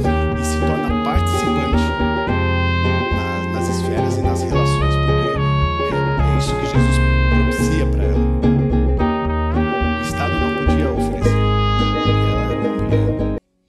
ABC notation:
X:1
M:4/4
L:1/16
Q:"Swing 16ths" 1/4=107
K:Ab
V:1 name="Trumpet"
G2 G4 A6 B4 | c12 z4 | d2 e4 d4 B2 A2 A2 | c8 z8 |
E2 E2 G4 G6 z2 | A12 z4 |]
V:2 name="Nylon-string guitar"
[E,B,DG]4 [E,B,DG] [B,DG] [E,B,D]3 [B,DG] [E,B,DG] [B,DG] [E,B,DG] [B,DG] [E,B,DG] [B,DG] | [F,,C,F,A,CG]4 [F,,C,F,A,CG] [F,A,CG] [F,A,CG]3 [F,A,CG] [F,A,CG] [F,A,CG] [F,,C,F,A,CG] [F,A,CG] [F,A,CG] [F,A,CG] | [D,F,A,DA]4 [D,F,A,DA] [A,DA] [F,A,DA]3 [A,DA] [F,A,DA] [A,DA] [D,F,A,DA] [A,DA] [F,A,DA] [A,DA] | [C,E,B,CA]4 [C,E,B,CA] [B,CA] [E,B,CA]3 [B,CA] [E,B,CA]2 [C,E,B,CA] [B,CA] [E,B,CA] [B,CA] |
[E,B,DG]4 [E,B,DG] [B,DG] [E,B,DG]3 [B,DG] [E,B,DG] [B,DG] [E,B,DG] [B,DG] [E,B,DG] [B,DG] | [A,CEB]4 [A,CEB] [CEB] [A,CEB]3 [CEB] [A,CEB]2 [A,CEB] [CEB] [A,CEB] z |]
V:3 name="Upright bass" clef=bass
E,,2 E,,3 z E,,2 F,,2 E,,2 E,,2 E,,2 | F,,4- F,, z F,,6 G,,2 F,,2 | D,,2 D,,3 z D,,2 E,,2 D,,2 D,,2 B,,,2 | C,,4- C,, z C,,6 D,,2 C,,2 |
E,,2 E,,3 z E,,2 F,,2 E,,2 E,,2 G,,,2 | A,,,4- A,,, z A,,,2 B,,, A,,, z G,,, A,,,2 G,,, z |]